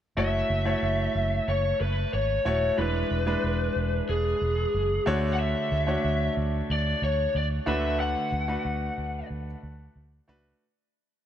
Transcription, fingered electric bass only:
0.17 0.41 F#1 medium
0.50 0.73 F#1 medium
0.83 1.06 F#1 medium
1.15 1.39 F#1 medium
1.48 1.71 F#1 medium
1.81 2.04 F#1 medium
2.13 2.37 G#1 medium
2.46 2.69 D#1 medium
2.78 3.02 E1 medium
3.11 3.35 E1 medium
3.44 3.67 E1 medium
3.76 4.00 E1 medium
4.09 4.33 E1 medium
4.41 4.65 E1 medium
4.74 4.98 F#1 medium
5.07 5.54 D2 medium
5.72 5.95 D2 medium
6.04 6.28 D2 medium
6.37 6.61 D2 loud
6.70 6.93 D2 medium
7.02 7.26 D2 medium
7.35 7.58 D2 medium
7.67 8.14 D2 loud
8.32 8.56 D2 loud
8.65 8.89 D2 medium
8.98 9.21 D2 medium
9.30 9.54 D2 loud
9.63 9.87 D2 medium
9.96 10.19 D2 medium
10.29 10.52 C#2 medium

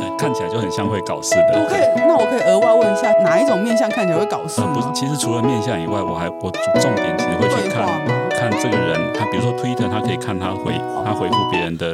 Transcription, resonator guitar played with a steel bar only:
1.32 1.52 E5 loud
1.53 1.73 B4 medium
1.74 1.95 E5 medium
1.97 2.17 E5 medium
2.19 2.39 B4 medium
2.40 2.61 E5 medium
2.62 2.82 E5 medium
2.81 3.03 B4 medium
3.04 3.25 E5 medium
3.26 3.47 E5 loud
3.48 3.69 B4 medium
3.70 3.89 E5 medium
3.90 5.18 E5 medium
6.54 6.75 E5 loud
6.76 6.96 B4 medium
6.97 7.17 D5 medium
7.19 7.39 D5 loud
7.42 7.62 B4 medium
7.66 7.85 D5 medium
7.87 8.06 D5 medium
8.09 8.28 B4 medium
8.31 8.50 D5 medium
8.52 8.71 D5 loud
8.72 8.92 B4 medium
8.94 9.14 D5 loud
9.14 10.41 B4 medium
11.32 11.53 B5 medium
11.54 11.66 A5 medium

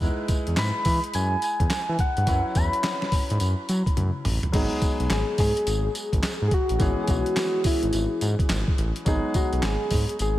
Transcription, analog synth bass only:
0.48 0.55 E2 medium
0.58 0.71 G#2 medium
0.86 0.99 E3 loud
1.15 1.36 F#2 loud
1.60 1.68 E2 medium
1.89 1.97 E3 loud
2.17 2.25 G2 medium
2.27 2.41 F#2 loud
2.56 2.69 E2 medium
3.12 3.19 G#2 soft
3.31 3.38 G#2 loud
3.41 3.54 F#2 medium
3.69 3.83 F#3 loud
3.97 4.11 F#2 loud
4.25 4.39 A1 loud
4.54 4.67 G#1 loud
5.00 5.08 B1 medium
5.10 5.24 G#1 medium
5.39 5.52 G#2 loud
5.67 5.88 G#1 medium
6.13 6.21 G#1 medium
6.42 6.49 G#2 loud
6.70 6.78 A1 medium
6.80 6.94 G#1 loud
7.08 7.22 B1 loud
7.65 7.72 G#1 medium
7.83 7.91 G#1 medium
7.94 8.07 G#1 loud
8.22 8.35 G#2 loud
8.50 8.64 G#1 medium
8.78 8.92 A1 medium
9.06 9.20 G#1 loud
9.53 9.61 B1 medium
9.63 9.77 G#1 medium
9.91 10.05 G#2 loud
10.20 10.38 G#1 medium

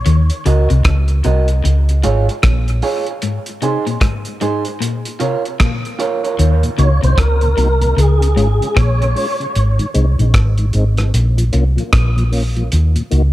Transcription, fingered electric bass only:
0.07 0.29 D#2 loud
0.46 0.69 C#2 loud
0.71 0.85 C2 loud
0.85 1.22 C#2 medium
1.26 1.62 C2 loud
1.65 2.02 C#2 loud
2.05 2.27 G#1 medium
2.44 2.81 A#1 medium
6.39 6.62 D#2 medium
6.79 7.01 C#2 medium
7.03 7.17 C2 medium
7.18 7.55 C#2 medium
7.58 7.94 C2 medium
7.98 8.34 C#2 medium
8.37 8.59 G#1 medium
8.77 9.13 A#1 medium
9.56 9.78 G#1 loud
9.96 10.18 C2 medium
10.20 10.33 A#1 medium
10.34 10.71 G#1 medium
10.75 11.11 G#1 medium
11.14 11.50 A#1 medium
11.54 11.76 C2 medium
11.93 12.68 A#1 medium
12.73 12.95 D#2 medium
13.12 13.32 C#2 loud

